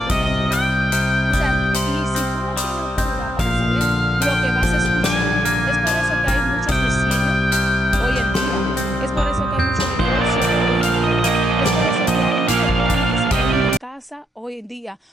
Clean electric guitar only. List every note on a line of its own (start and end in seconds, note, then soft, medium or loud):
0.00 0.10 F3 medium
0.00 0.10 A#3 medium
0.10 0.91 C3 medium
0.51 1.32 G3 medium
0.92 1.73 C3 medium
1.33 2.55 G3 medium
1.74 3.40 C3 medium
2.15 2.97 C4 medium
2.57 3.40 G3 medium
2.98 3.40 C4 medium
3.40 5.46 A#2 medium
3.81 4.20 D3 medium
4.21 5.02 D3 medium
4.63 5.85 F3 medium
5.03 6.68 D3 medium
5.45 6.26 A#3 medium
5.86 6.70 F3 medium
6.27 6.69 A#3 medium
6.69 7.51 C3 medium
7.10 7.93 G3 medium
7.52 8.34 C3 medium
7.94 9.16 G3 medium
8.35 10.01 C3 medium
8.77 9.58 C4 medium
9.17 10.00 G3 medium
9.59 10.00 C4 medium
10.01 12.07 A#2 medium
10.42 12.49 D3 medium
10.84 12.06 F3 medium
11.25 12.47 A#3 medium
12.07 13.31 F3 medium
12.49 13.31 A#3 medium
12.89 13.31 D4 medium
13.31 13.71 C3 medium
13.73 13.77 C3 medium